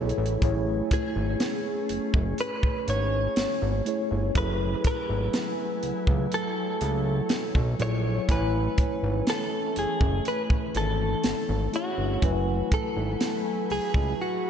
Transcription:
Already playing: B1 F#3 A3 E4 G#4 A4 B4 C#5 G#5
0.09 closed hi-hat
0.18 A1
0.26 closed hi-hat
0.41 A1 A3 C#4 E4 G#4 C#5, kick, closed hi-hat
0.91 G#4, kick, closed hi-hat
1.16 G#1
1.40 snare, closed hi-hat
1.89 F#1, closed hi-hat
2.14 F#1, kick
2.38 B4, closed hi-hat
2.63 kick
2.88 G#1 C#5, closed hi-hat
3.36 G#1, snare, closed hi-hat
3.62 G#1
3.85 A3 E4 G#4 C#5, closed hi-hat
4.11 G1
4.35 F#1 F#3 A3 E4 G#4 A4 B4 G#5, kick, closed hi-hat
4.84 B4, kick, closed hi-hat
5.10 G#1
5.33 snare, closed hi-hat
5.83 C#2, closed hi-hat
6.07 C#2, kick
6.32 A4 C#5, closed hi-hat
6.81 C#2, closed hi-hat
7.29 snare, closed hi-hat
7.55 B1, kick
7.79 A#1 F#3 E4 G#4 A4 C#5, closed hi-hat
8.28 A1 E3 A3 C#4 E4 B4 C#5 G#5, kick, closed hi-hat
8.78 kick, closed hi-hat
9.03 G#1
9.27 A4, snare, closed hi-hat
9.76 F#1 G#4, closed hi-hat
10.01 F#1, kick
10.25 B4, closed hi-hat
10.50 kick
10.75 G#1 A4, closed hi-hat
11.23 G#1, snare, closed hi-hat
11.49 G#1
11.72 A3 E4 F#4 G#4 C#5, closed hi-hat
11.98 G1
12.21 F#1 F#3 A3 E4 B4 G#5, kick, closed hi-hat
12.72 A4, kick, closed hi-hat
12.97 G#1
13.21 snare, closed hi-hat
13.70 C#2 G#4, open hi-hat
13.94 C#2, kick
14.22 F#4

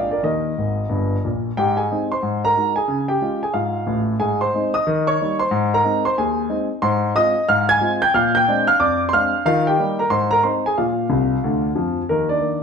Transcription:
Already playing: A#1 A#2
0.11 A#4 D5
0.23 D#2 D#3 A#4 D#5
0.58 G#1 G#2
0.89 G1 G2
1.25 A#1 A#2
1.57 G#2 G4 G5
1.77 G#4 G#5
1.91 G#3 C4 D#4
2.12 C5 C6
2.23 G#2
2.45 A#4 A#5
2.57 G#3 D#4 F#4
2.76 G#4 G#5
2.88 C#3
3.08 G4 G5
3.21 G#3 C#4 F4
3.43 G#4 G#5
3.54 G#2 F4 F5
3.87 A1 A2
4.20 G#2 G#4 G#5
4.41 C5 C6
4.54 G#3 C4 D#4
4.74 D#5 D#6
4.87 D#3
5.07 C#5 C#6
5.21 G3 A#3 D#4
5.39 C5 C6
5.51 G#2
5.74 A#4 A#5
5.84 G#3 C4 D#4
6.05 C5 C6
6.18 D#2 G#4 G#5
6.49 G#3 C4 D#4
6.82 G#2 C5 C6
7.15 G#3 C4 F4 D#5 D#6
7.49 G#2 F5 F6
7.69 G#5 G#6
7.81 G#3 C4 F4
8.02 G5 G6
8.14 A#2 F5 F6
8.35 G5 G6
8.48 G#3 C4 D4
8.67 F5 F6
8.79 F2 D5 D6
9.09 G#3 C6
9.13 C4 D4 F5 F6
9.45 D#3 F4 F5
9.67 G4 G5
9.79 G3 A#3 D#4
9.99 A#4 A#5
10.10 G#2 C5 C6
10.31 A#4 A#5
10.43 G#3 C4 D#4 C5 C6
10.66 G#4 G#5
10.78 A#2 F4 F5
11.09 C2 C3
11.44 D2 D3
11.75 F2 F3
12.09 D#2 D#3 A#3 A#4
12.29 D4 D5
12.41 D#3 A#3

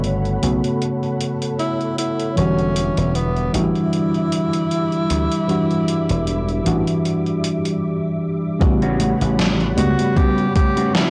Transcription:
Already playing: G1 C#3 A3 B3 F#4 A4 C#5 F#5 B5
0.04 closed hi-hat
0.25 closed hi-hat
0.41 B1 C#3 A3 B3 F#4, closed hi-hat
0.64 closed hi-hat
0.82 closed hi-hat
1.03 closed hi-hat
1.21 closed hi-hat
1.42 closed hi-hat
1.59 E4, closed hi-hat
1.81 closed hi-hat
1.98 E4, closed hi-hat
2.20 closed hi-hat
2.36 E1 D3 E3 G3 C#4 F#4 E5 D6, closed hi-hat
2.59 closed hi-hat
2.76 closed hi-hat
2.98 E1, closed hi-hat
3.15 B3, closed hi-hat
3.37 closed hi-hat
3.53 A1 E3 G3 D4 E4 F#4, closed hi-hat
3.76 closed hi-hat
3.93 closed hi-hat
4.15 closed hi-hat
4.32 closed hi-hat
4.53 closed hi-hat
4.71 closed hi-hat
4.92 closed hi-hat
5.10 D2, closed hi-hat
5.32 closed hi-hat
5.47 E3 G3 D4 F#4, closed hi-hat
5.70 closed hi-hat
5.88 closed hi-hat
6.09 E1, closed hi-hat
6.27 closed hi-hat
6.48 closed hi-hat
6.64 A1 E3 G3 D4 F#4, closed hi-hat
6.87 closed hi-hat
7.05 closed hi-hat
7.26 closed hi-hat
7.44 closed hi-hat
7.65 closed hi-hat
8.59 A1 C#3 G3 B3 F#4 C#5 F#5 B5, muted clean electric guitar stroke, kick, closed hi-hat, high conga
8.82 G3 B3 C#4 F#4, closed hi-hat
9.00 closed hi-hat, high conga
9.21 A1, closed hi-hat, high conga
9.39 snare, closed hi-hat, high conga
9.60 closed hi-hat
9.76 C#2 C#3 G3 B3 F#4 F#5, closed hi-hat, high conga
9.99 muted clean electric guitar stroke, closed hi-hat, high conga
10.17 G3 B3 C#4 F#4 G4, kick, closed hi-hat, high conga
10.38 closed hi-hat
10.56 G4, kick, closed hi-hat, high conga
10.77 G3 B3 C#4 F#4, closed hi-hat, high conga
10.95 E4, snare, closed hi-hat, high conga

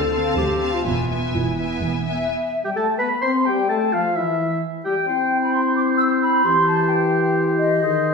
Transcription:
Already playing: D2 D3 C4 A4 F5 A5
0.13 C4 F5 A5
0.37 D2 D3 G4
0.60 C4 F5 A5
0.74 F4
0.85 E1 E2 B3 F4 E5 G#5
1.09 B3 E5 G#5
1.34 E1 E2 E4
1.57 B3 E5 G#5
1.81 E1 E2
2.06 B3 E5 G#5
2.65 G3 G4 G5
2.76 A3 A4 A5
2.99 B3 B4 B5
3.21 C4 C5 C6
3.45 G3 G4 G5
3.69 A3 A4 A5
3.92 F3 F4 F5
4.15 E3 E4 E5
4.84 G3 G4 G5
5.07 C4 E4 C5
5.42 B5
5.52 C6
5.75 D6
5.98 E6
6.22 B5
6.44 E3 G4 C6
6.68 A5
6.90 G5
7.59 D#5
7.82 D#3 G#4 C5

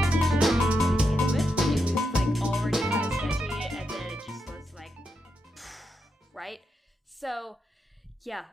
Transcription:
Already playing: F1
0.03 F4, closed hi-hat
0.11 D#4 E4, maracas
0.21 D#4, closed hi-hat, low agogo
0.31 D4
0.41 D#4, snare, closed hi-hat, maracas
0.49 F1 A#3
0.60 A3 C4, closed hi-hat, low agogo
0.71 maracas
0.80 F2, closed hi-hat, low agogo
0.90 F1
0.99 G1, kick, closed hi-hat, maracas
1.19 C4, closed hi-hat, low agogo
1.28 maracas
1.38 muted nylon-string guitar stroke, closed hi-hat
1.48 maracas
1.57 G1 C4, snare, closed hi-hat, low agogo, maracas
1.67 D4
1.75 F2, closed hi-hat, maracas
1.87 maracas
1.95 C4, closed hi-hat, low agogo
2.14 A#1 C4, kick, closed hi-hat, low agogo, maracas
2.26 D4
2.35 closed hi-hat
2.44 D#4, maracas
2.53 closed hi-hat, low agogo
2.64 D4
2.73 snare, closed hi-hat, maracas
2.82 G2 A4
2.91 A#3 A#4, closed hi-hat, low agogo
3.01 A4, maracas
3.11 G1 C5, closed hi-hat, low agogo
3.19 G1 D#5
3.23 D4
3.29 D5, kick, closed hi-hat, maracas
3.40 D#5
3.49 C4 F5, closed hi-hat, low agogo
3.60 F#5, maracas
3.70 D4 F5, closed hi-hat
3.79 G1 D#5, maracas
3.89 C4 D5, snare, closed hi-hat, low agogo, maracas
3.99 A#1 D4 C5
4.09 D5, closed hi-hat, maracas
4.19 C5, maracas
4.27 A#2 C4 A#4, closed hi-hat, low agogo
4.40 A4
4.46 F1 C4 A4, kick, closed hi-hat, low agogo, maracas
4.58 D4
4.66 closed hi-hat
4.77 D#4, maracas
4.86 closed hi-hat, low agogo
4.96 D4 A5
5.05 G5, snare, closed hi-hat, maracas
5.16 F1 E5
5.25 C4 F5, closed hi-hat, low agogo
5.35 A4, maracas
5.44 F2 C5, snare, closed hi-hat, low agogo
5.53 F1 D4 D#5
5.64 G1 D5, kick, closed hi-hat, maracas
5.72 C5
5.81 C4 A#4, closed hi-hat, low agogo, maracas
5.92 muted clean electric guitar stroke, maracas
6.01 D4 D5, closed hi-hat
6.12 C5
6.20 G1 C4 A#4, snare, closed hi-hat, low agogo, maracas
6.31 D4 A4
6.41 F2 A4, closed hi-hat
6.60 C4, closed hi-hat, low agogo

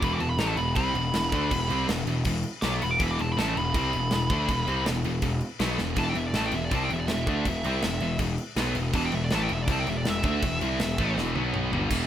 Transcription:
0.02 E1 E2 B2 E3 B5, kick, crash
0.13 D6
0.20 E1 E2 B2 A5, crash
0.29 B5
0.38 A1 A2 E3 A3 A#5, snare, crash
0.47 A5
0.56 E1 E2 B2 B5, crash
0.75 C2 C3 G3 C4 B5, kick, crash
0.94 E1 E2 B2, crash
1.13 E1 E2 B2, snare, crash
1.32 D2 D3 A3 D4, kick, crash
1.51 E1 E2 B2, kick, crash
1.70 C2 C3 G3 C4, crash
1.88 E1 E2 B2, snare, crash
2.05 E1 E2 B2, crash
2.25 E1 E2 B2, kick, crash
2.43 crash
2.62 B1 B2 F#3 B3 D6, snare, crash
2.81 E1 E2 B2 B5, crash
2.91 D6
2.99 E1 E2 B2 E3 B5, kick, crash
3.11 D6
3.18 E1 E2 B2 A5, crash
3.32 B5
3.37 A1 A2 E3 A3 A5, snare, crash
3.49 A5
3.56 E1 E2 B2 B5, crash
3.74 C2 C3 G3 C4 B5, kick, crash
3.92 E1 E2 B2, crash
4.11 E1 E2 B2, snare, crash
4.30 D2 D3 A3 D4, kick, crash
4.49 E1 E2 B2, kick, crash
4.67 C2 C3 G3 C4, crash
4.86 E1 E2 B2, snare, crash
5.04 E1 E2 B2, crash
5.22 E1 E2 B2, kick, crash
5.41 crash
5.60 B1 B2 F#3 B3, snare, crash
5.78 E1 E2 B2, snare
5.96 E1 E2 B2 E3 A5, kick, crash
6.09 G5
6.15 E1 E2 B2 E5, crash
6.27 D5
6.33 A1 A2 E3 A3 A5, snare, crash
6.46 G5
6.52 E1 E2 B2 E5, crash
6.65 D5
6.71 C2 C3 G3 C4 A5, kick, crash
6.85 G5
6.89 E1 E2 B2 E5, crash
7.00 D5
7.08 E1 E2 B2 E5, snare, crash
7.27 D2 D3 A3 D4, kick, crash
7.45 E1 E2 B2, kick, crash
7.64 C2 C3 G3 C4, crash
7.82 E1 E2 B2, snare, crash
8.00 E1 E2 B2, crash
8.19 E1 E2 B2, kick, crash
8.38 crash
8.56 B1 B2 F#3 B3, snare, crash
8.75 E1 E2 B2, crash
8.93 E1 E2 B2 E3 A5, kick, crash
9.05 G5
9.11 E1 E2 B2 E5, crash
9.25 D5
9.30 A1 A2 E3 A3, snare, crash
9.35 A5
9.42 G5
9.49 E1 E2 B2, crash
9.53 E5
9.62 D5
9.68 C2 C3 G3 C4, kick, crash
9.72 A5
9.79 G5
9.86 E1 E2 B2 E5, crash
9.97 D5
10.05 E1 E2 B2 E5, snare, crash
10.23 D2 D3 A3 D4, kick, crash
10.43 E1 E2 B2, kick, crash
10.61 C2 C3 G3 C4, crash
10.79 E1 E2 B2, snare, crash
10.98 A1 A2 E3 A3, kick, crash
11.16 E1 E2 B2 E3, snare
11.35 B1 B2 F#3 B3, high tom
11.54 mid tom
11.71 G1 G2 D3 G3, floor tom
11.90 E1 E2 B2 E3, kick, crash

